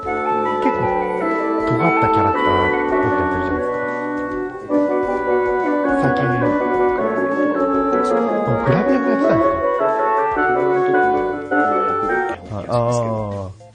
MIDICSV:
0, 0, Header, 1, 6, 480
1, 0, Start_track
1, 0, Key_signature, 2, "minor"
1, 0, Tempo, 382653
1, 59, Time_signature, 6, 3, 24, 8
1, 3898, Tempo, 397351
1, 5818, Tempo, 377596
1, 11583, Key_signature, 2, "major"
1, 13018, Tempo, 385356
1, 15490, End_track
2, 0, Start_track
2, 0, Title_t, "Flute"
2, 0, Program_c, 0, 73
2, 68, Note_on_c, 0, 78, 100
2, 314, Note_on_c, 0, 81, 100
2, 333, Note_off_c, 0, 78, 0
2, 546, Note_off_c, 0, 81, 0
2, 554, Note_on_c, 0, 83, 85
2, 629, Note_off_c, 0, 83, 0
2, 798, Note_on_c, 0, 81, 92
2, 1035, Note_on_c, 0, 79, 87
2, 1054, Note_off_c, 0, 81, 0
2, 1267, Note_on_c, 0, 78, 96
2, 1286, Note_off_c, 0, 79, 0
2, 1509, Note_on_c, 0, 76, 106
2, 1528, Note_off_c, 0, 78, 0
2, 1752, Note_on_c, 0, 74, 96
2, 1770, Note_off_c, 0, 76, 0
2, 1976, Note_on_c, 0, 76, 95
2, 1995, Note_off_c, 0, 74, 0
2, 2222, Note_off_c, 0, 76, 0
2, 2231, Note_on_c, 0, 78, 115
2, 2461, Note_on_c, 0, 81, 108
2, 2480, Note_off_c, 0, 78, 0
2, 2923, Note_off_c, 0, 81, 0
2, 2931, Note_on_c, 0, 83, 127
2, 3401, Note_off_c, 0, 83, 0
2, 3413, Note_on_c, 0, 78, 104
2, 3489, Note_off_c, 0, 78, 0
2, 3649, Note_on_c, 0, 76, 114
2, 3724, Note_off_c, 0, 76, 0
2, 3885, Note_on_c, 0, 74, 91
2, 3958, Note_off_c, 0, 74, 0
2, 4135, Note_on_c, 0, 73, 77
2, 4208, Note_off_c, 0, 73, 0
2, 4383, Note_on_c, 0, 71, 75
2, 4466, Note_on_c, 0, 73, 66
2, 4485, Note_off_c, 0, 71, 0
2, 4560, Note_on_c, 0, 71, 78
2, 4578, Note_off_c, 0, 73, 0
2, 5099, Note_off_c, 0, 71, 0
2, 5815, Note_on_c, 0, 74, 82
2, 5891, Note_off_c, 0, 74, 0
2, 6065, Note_on_c, 0, 78, 67
2, 6141, Note_off_c, 0, 78, 0
2, 6304, Note_on_c, 0, 79, 64
2, 6381, Note_off_c, 0, 79, 0
2, 6553, Note_on_c, 0, 78, 73
2, 7041, Note_on_c, 0, 74, 71
2, 7060, Note_off_c, 0, 78, 0
2, 7288, Note_on_c, 0, 73, 76
2, 7308, Note_off_c, 0, 74, 0
2, 7519, Note_off_c, 0, 73, 0
2, 7527, Note_on_c, 0, 71, 67
2, 7771, Note_on_c, 0, 73, 69
2, 7790, Note_off_c, 0, 71, 0
2, 8005, Note_on_c, 0, 74, 70
2, 8024, Note_off_c, 0, 73, 0
2, 8242, Note_on_c, 0, 78, 68
2, 8261, Note_off_c, 0, 74, 0
2, 8732, Note_on_c, 0, 69, 80
2, 8751, Note_off_c, 0, 78, 0
2, 8971, Note_on_c, 0, 73, 73
2, 8990, Note_off_c, 0, 69, 0
2, 9215, Note_on_c, 0, 74, 67
2, 9234, Note_off_c, 0, 73, 0
2, 9457, Note_on_c, 0, 73, 80
2, 9476, Note_off_c, 0, 74, 0
2, 9908, Note_off_c, 0, 73, 0
2, 9916, Note_on_c, 0, 71, 76
2, 9992, Note_off_c, 0, 71, 0
2, 10158, Note_on_c, 0, 70, 85
2, 10234, Note_off_c, 0, 70, 0
2, 10393, Note_on_c, 0, 68, 72
2, 10469, Note_off_c, 0, 68, 0
2, 10624, Note_on_c, 0, 70, 73
2, 10865, Note_on_c, 0, 71, 76
2, 10884, Note_off_c, 0, 70, 0
2, 11112, Note_on_c, 0, 73, 74
2, 11131, Note_off_c, 0, 71, 0
2, 11585, Note_on_c, 0, 76, 85
2, 11604, Note_off_c, 0, 73, 0
2, 11828, Note_on_c, 0, 85, 75
2, 11847, Note_off_c, 0, 76, 0
2, 12064, Note_off_c, 0, 85, 0
2, 12072, Note_on_c, 0, 83, 75
2, 12302, Note_on_c, 0, 81, 90
2, 12321, Note_off_c, 0, 83, 0
2, 13012, Note_off_c, 0, 81, 0
2, 13019, Note_on_c, 0, 78, 79
2, 14186, Note_off_c, 0, 78, 0
2, 14451, Note_on_c, 0, 74, 67
2, 14671, Note_off_c, 0, 74, 0
2, 14694, Note_on_c, 0, 78, 65
2, 14768, Note_off_c, 0, 78, 0
2, 14931, Note_on_c, 0, 79, 59
2, 15170, Note_on_c, 0, 78, 66
2, 15189, Note_off_c, 0, 79, 0
2, 15413, Note_off_c, 0, 78, 0
2, 15420, Note_on_c, 0, 76, 51
2, 15490, Note_off_c, 0, 76, 0
2, 15490, End_track
3, 0, Start_track
3, 0, Title_t, "Clarinet"
3, 0, Program_c, 1, 71
3, 65, Note_on_c, 1, 62, 64
3, 743, Note_off_c, 1, 62, 0
3, 786, Note_on_c, 1, 62, 58
3, 1509, Note_on_c, 1, 64, 69
3, 1528, Note_off_c, 1, 62, 0
3, 2923, Note_off_c, 1, 64, 0
3, 2930, Note_on_c, 1, 62, 89
3, 4343, Note_off_c, 1, 62, 0
3, 4364, Note_on_c, 1, 62, 65
3, 5550, Note_off_c, 1, 62, 0
3, 5812, Note_on_c, 1, 74, 62
3, 5923, Note_off_c, 1, 74, 0
3, 6063, Note_on_c, 1, 74, 58
3, 6172, Note_off_c, 1, 74, 0
3, 6300, Note_on_c, 1, 74, 50
3, 6410, Note_off_c, 1, 74, 0
3, 6550, Note_on_c, 1, 74, 51
3, 6659, Note_off_c, 1, 74, 0
3, 6792, Note_on_c, 1, 74, 44
3, 6901, Note_off_c, 1, 74, 0
3, 7047, Note_on_c, 1, 74, 52
3, 7153, Note_off_c, 1, 74, 0
3, 7286, Note_on_c, 1, 78, 63
3, 7392, Note_off_c, 1, 78, 0
3, 7517, Note_on_c, 1, 78, 63
3, 7625, Note_off_c, 1, 78, 0
3, 7754, Note_on_c, 1, 78, 55
3, 7863, Note_off_c, 1, 78, 0
3, 7999, Note_on_c, 1, 74, 53
3, 8107, Note_off_c, 1, 74, 0
3, 8233, Note_on_c, 1, 74, 57
3, 8343, Note_off_c, 1, 74, 0
3, 8479, Note_on_c, 1, 74, 64
3, 8588, Note_off_c, 1, 74, 0
3, 8720, Note_on_c, 1, 73, 65
3, 8829, Note_off_c, 1, 73, 0
3, 8966, Note_on_c, 1, 73, 53
3, 9073, Note_off_c, 1, 73, 0
3, 9199, Note_on_c, 1, 73, 54
3, 9306, Note_off_c, 1, 73, 0
3, 9440, Note_on_c, 1, 73, 65
3, 9546, Note_off_c, 1, 73, 0
3, 9674, Note_on_c, 1, 73, 51
3, 9780, Note_off_c, 1, 73, 0
3, 9909, Note_on_c, 1, 73, 68
3, 10016, Note_off_c, 1, 73, 0
3, 10139, Note_on_c, 1, 73, 69
3, 10248, Note_off_c, 1, 73, 0
3, 10385, Note_on_c, 1, 73, 59
3, 10492, Note_off_c, 1, 73, 0
3, 10629, Note_on_c, 1, 73, 59
3, 10735, Note_off_c, 1, 73, 0
3, 10866, Note_on_c, 1, 73, 65
3, 10973, Note_off_c, 1, 73, 0
3, 11103, Note_on_c, 1, 73, 51
3, 11211, Note_off_c, 1, 73, 0
3, 11344, Note_on_c, 1, 73, 64
3, 11452, Note_off_c, 1, 73, 0
3, 11586, Note_on_c, 1, 76, 86
3, 11752, Note_off_c, 1, 76, 0
3, 11827, Note_on_c, 1, 73, 59
3, 11933, Note_off_c, 1, 73, 0
3, 12304, Note_on_c, 1, 76, 70
3, 12470, Note_off_c, 1, 76, 0
3, 12538, Note_on_c, 1, 73, 51
3, 12646, Note_off_c, 1, 73, 0
3, 12775, Note_on_c, 1, 69, 53
3, 12884, Note_off_c, 1, 69, 0
3, 13023, Note_on_c, 1, 78, 82
3, 13187, Note_off_c, 1, 78, 0
3, 13254, Note_on_c, 1, 74, 56
3, 13361, Note_off_c, 1, 74, 0
3, 13730, Note_on_c, 1, 78, 71
3, 13897, Note_off_c, 1, 78, 0
3, 13970, Note_on_c, 1, 74, 49
3, 14078, Note_off_c, 1, 74, 0
3, 14215, Note_on_c, 1, 69, 56
3, 14321, Note_off_c, 1, 69, 0
3, 14447, Note_on_c, 1, 78, 74
3, 14613, Note_off_c, 1, 78, 0
3, 14687, Note_on_c, 1, 74, 53
3, 14794, Note_off_c, 1, 74, 0
3, 15163, Note_on_c, 1, 79, 58
3, 15337, Note_off_c, 1, 79, 0
3, 15417, Note_on_c, 1, 74, 40
3, 15490, Note_off_c, 1, 74, 0
3, 15490, End_track
4, 0, Start_track
4, 0, Title_t, "Oboe"
4, 0, Program_c, 2, 68
4, 52, Note_on_c, 2, 69, 60
4, 737, Note_off_c, 2, 69, 0
4, 781, Note_on_c, 2, 71, 69
4, 1520, Note_on_c, 2, 69, 63
4, 1539, Note_off_c, 2, 71, 0
4, 2227, Note_off_c, 2, 69, 0
4, 2234, Note_on_c, 2, 69, 75
4, 2944, Note_on_c, 2, 66, 75
4, 2963, Note_off_c, 2, 69, 0
4, 3654, Note_off_c, 2, 66, 0
4, 3661, Note_on_c, 2, 66, 87
4, 4364, Note_off_c, 2, 66, 0
4, 4375, Note_on_c, 2, 66, 59
4, 5555, Note_off_c, 2, 66, 0
4, 5813, Note_on_c, 2, 71, 73
4, 7273, Note_on_c, 2, 73, 76
4, 7292, Note_off_c, 2, 71, 0
4, 8004, Note_on_c, 2, 71, 70
4, 8023, Note_off_c, 2, 73, 0
4, 8722, Note_on_c, 2, 73, 72
4, 8741, Note_off_c, 2, 71, 0
4, 9441, Note_on_c, 2, 69, 66
4, 9460, Note_off_c, 2, 73, 0
4, 10138, Note_off_c, 2, 69, 0
4, 10146, Note_on_c, 2, 68, 75
4, 10862, Note_on_c, 2, 66, 76
4, 10881, Note_off_c, 2, 68, 0
4, 12299, Note_on_c, 2, 64, 66
4, 12318, Note_off_c, 2, 66, 0
4, 12546, Note_on_c, 2, 66, 70
4, 12565, Note_off_c, 2, 64, 0
4, 12786, Note_on_c, 2, 67, 65
4, 12805, Note_off_c, 2, 66, 0
4, 13023, Note_off_c, 2, 67, 0
4, 13032, Note_on_c, 2, 69, 69
4, 13135, Note_off_c, 2, 69, 0
4, 13268, Note_on_c, 2, 71, 72
4, 13493, Note_off_c, 2, 71, 0
4, 13504, Note_on_c, 2, 73, 68
4, 13742, Note_on_c, 2, 71, 70
4, 13761, Note_off_c, 2, 73, 0
4, 14205, Note_off_c, 2, 71, 0
4, 14460, Note_on_c, 2, 69, 66
4, 15178, Note_on_c, 2, 70, 59
4, 15196, Note_off_c, 2, 69, 0
4, 15490, Note_off_c, 2, 70, 0
4, 15490, End_track
5, 0, Start_track
5, 0, Title_t, "French horn"
5, 0, Program_c, 3, 60
5, 60, Note_on_c, 3, 57, 68
5, 790, Note_on_c, 3, 54, 62
5, 809, Note_off_c, 3, 57, 0
5, 1507, Note_on_c, 3, 57, 76
5, 1525, Note_off_c, 3, 54, 0
5, 2932, Note_off_c, 3, 57, 0
5, 2940, Note_on_c, 3, 59, 91
5, 3655, Note_on_c, 3, 61, 74
5, 3674, Note_off_c, 3, 59, 0
5, 4375, Note_on_c, 3, 62, 66
5, 4393, Note_off_c, 3, 61, 0
5, 5047, Note_off_c, 3, 62, 0
5, 5093, Note_on_c, 3, 62, 58
5, 5335, Note_on_c, 3, 66, 66
5, 5353, Note_off_c, 3, 62, 0
5, 5569, Note_off_c, 3, 66, 0
5, 5576, Note_on_c, 3, 67, 55
5, 5684, Note_off_c, 3, 67, 0
5, 5815, Note_on_c, 3, 62, 95
5, 6043, Note_off_c, 3, 62, 0
5, 6057, Note_on_c, 3, 66, 85
5, 6297, Note_off_c, 3, 66, 0
5, 6303, Note_on_c, 3, 67, 72
5, 6413, Note_off_c, 3, 67, 0
5, 6544, Note_on_c, 3, 66, 91
5, 7038, Note_on_c, 3, 62, 85
5, 7057, Note_off_c, 3, 66, 0
5, 7279, Note_on_c, 3, 61, 106
5, 7298, Note_off_c, 3, 62, 0
5, 7520, Note_on_c, 3, 59, 87
5, 7539, Note_off_c, 3, 61, 0
5, 7746, Note_off_c, 3, 59, 0
5, 7754, Note_on_c, 3, 61, 77
5, 7996, Note_on_c, 3, 62, 86
5, 8015, Note_off_c, 3, 61, 0
5, 8233, Note_off_c, 3, 62, 0
5, 8241, Note_on_c, 3, 66, 87
5, 8714, Note_off_c, 3, 66, 0
5, 8721, Note_on_c, 3, 57, 104
5, 8954, Note_off_c, 3, 57, 0
5, 8961, Note_on_c, 3, 61, 85
5, 9197, Note_off_c, 3, 61, 0
5, 9202, Note_on_c, 3, 62, 83
5, 9434, Note_off_c, 3, 62, 0
5, 9440, Note_on_c, 3, 61, 86
5, 9907, Note_on_c, 3, 59, 90
5, 9926, Note_off_c, 3, 61, 0
5, 10142, Note_off_c, 3, 59, 0
5, 10150, Note_on_c, 3, 58, 105
5, 10380, Note_on_c, 3, 56, 91
5, 10399, Note_off_c, 3, 58, 0
5, 10612, Note_off_c, 3, 56, 0
5, 10620, Note_on_c, 3, 58, 84
5, 10855, Note_off_c, 3, 58, 0
5, 10864, Note_on_c, 3, 59, 90
5, 11094, Note_off_c, 3, 59, 0
5, 11102, Note_on_c, 3, 61, 94
5, 11583, Note_on_c, 3, 64, 109
5, 11602, Note_off_c, 3, 61, 0
5, 11819, Note_on_c, 3, 73, 94
5, 11838, Note_off_c, 3, 64, 0
5, 12064, Note_on_c, 3, 71, 95
5, 12083, Note_off_c, 3, 73, 0
5, 12298, Note_off_c, 3, 71, 0
5, 12306, Note_on_c, 3, 69, 92
5, 13008, Note_off_c, 3, 69, 0
5, 13021, Note_on_c, 3, 66, 98
5, 14187, Note_off_c, 3, 66, 0
5, 14449, Note_on_c, 3, 62, 88
5, 14555, Note_off_c, 3, 62, 0
5, 14692, Note_on_c, 3, 66, 73
5, 14798, Note_off_c, 3, 66, 0
5, 14931, Note_on_c, 3, 67, 64
5, 15039, Note_off_c, 3, 67, 0
5, 15168, Note_on_c, 3, 66, 69
5, 15408, Note_off_c, 3, 66, 0
5, 15415, Note_on_c, 3, 64, 67
5, 15490, Note_off_c, 3, 64, 0
5, 15490, End_track
6, 0, Start_track
6, 0, Title_t, "Bassoon"
6, 0, Program_c, 4, 70
6, 64, Note_on_c, 4, 38, 79
6, 1508, Note_on_c, 4, 36, 76
6, 1527, Note_off_c, 4, 38, 0
6, 2922, Note_off_c, 4, 36, 0
6, 2930, Note_on_c, 4, 38, 91
6, 3637, Note_off_c, 4, 38, 0
6, 3649, Note_on_c, 4, 42, 93
6, 4377, Note_on_c, 4, 47, 72
6, 4395, Note_off_c, 4, 42, 0
6, 5580, Note_off_c, 4, 47, 0
6, 5815, Note_on_c, 4, 47, 63
6, 5925, Note_off_c, 4, 47, 0
6, 6056, Note_on_c, 4, 47, 60
6, 6166, Note_off_c, 4, 47, 0
6, 6297, Note_on_c, 4, 47, 59
6, 6408, Note_off_c, 4, 47, 0
6, 6545, Note_on_c, 4, 47, 74
6, 6655, Note_off_c, 4, 47, 0
6, 6784, Note_on_c, 4, 47, 60
6, 6895, Note_off_c, 4, 47, 0
6, 7029, Note_on_c, 4, 47, 57
6, 7139, Note_off_c, 4, 47, 0
6, 7276, Note_on_c, 4, 46, 67
6, 7384, Note_off_c, 4, 46, 0
6, 7511, Note_on_c, 4, 46, 65
6, 7620, Note_off_c, 4, 46, 0
6, 7757, Note_on_c, 4, 46, 60
6, 7865, Note_off_c, 4, 46, 0
6, 7993, Note_on_c, 4, 47, 64
6, 8103, Note_off_c, 4, 47, 0
6, 8235, Note_on_c, 4, 47, 65
6, 8345, Note_off_c, 4, 47, 0
6, 8478, Note_on_c, 4, 47, 66
6, 8587, Note_off_c, 4, 47, 0
6, 8720, Note_on_c, 4, 42, 66
6, 8829, Note_off_c, 4, 42, 0
6, 8961, Note_on_c, 4, 42, 69
6, 9069, Note_off_c, 4, 42, 0
6, 9198, Note_on_c, 4, 42, 58
6, 9306, Note_off_c, 4, 42, 0
6, 9439, Note_on_c, 4, 42, 68
6, 9545, Note_off_c, 4, 42, 0
6, 9671, Note_on_c, 4, 42, 68
6, 9778, Note_off_c, 4, 42, 0
6, 9910, Note_on_c, 4, 42, 64
6, 10017, Note_off_c, 4, 42, 0
6, 10148, Note_on_c, 4, 41, 82
6, 10255, Note_off_c, 4, 41, 0
6, 10389, Note_on_c, 4, 41, 75
6, 10495, Note_off_c, 4, 41, 0
6, 10622, Note_on_c, 4, 41, 63
6, 10729, Note_off_c, 4, 41, 0
6, 10866, Note_on_c, 4, 42, 69
6, 10973, Note_off_c, 4, 42, 0
6, 11109, Note_on_c, 4, 42, 64
6, 11216, Note_off_c, 4, 42, 0
6, 11346, Note_on_c, 4, 42, 69
6, 11454, Note_off_c, 4, 42, 0
6, 11590, Note_on_c, 4, 49, 78
6, 11696, Note_off_c, 4, 49, 0
6, 11826, Note_on_c, 4, 49, 59
6, 11933, Note_off_c, 4, 49, 0
6, 12301, Note_on_c, 4, 49, 87
6, 12408, Note_off_c, 4, 49, 0
6, 12537, Note_on_c, 4, 49, 55
6, 12645, Note_off_c, 4, 49, 0
6, 12776, Note_on_c, 4, 49, 49
6, 12885, Note_off_c, 4, 49, 0
6, 13016, Note_on_c, 4, 50, 78
6, 13123, Note_off_c, 4, 50, 0
6, 13259, Note_on_c, 4, 50, 55
6, 13365, Note_off_c, 4, 50, 0
6, 13726, Note_on_c, 4, 50, 77
6, 13834, Note_off_c, 4, 50, 0
6, 13968, Note_on_c, 4, 50, 55
6, 14077, Note_off_c, 4, 50, 0
6, 14210, Note_on_c, 4, 50, 48
6, 14318, Note_off_c, 4, 50, 0
6, 14445, Note_on_c, 4, 48, 71
6, 14553, Note_off_c, 4, 48, 0
6, 14684, Note_on_c, 4, 48, 48
6, 14792, Note_off_c, 4, 48, 0
6, 15170, Note_on_c, 4, 46, 66
6, 15281, Note_off_c, 4, 46, 0
6, 15416, Note_on_c, 4, 46, 45
6, 15490, Note_off_c, 4, 46, 0
6, 15490, End_track
0, 0, End_of_file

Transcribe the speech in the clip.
うん結構尖ったキャラクター多くやってるじゃないですか。うん最近、クラゲ、とかやってましたよね。あ、グラビアもやってたんですか？クラゲの時にもこんな役だったようなあ気がしますけど。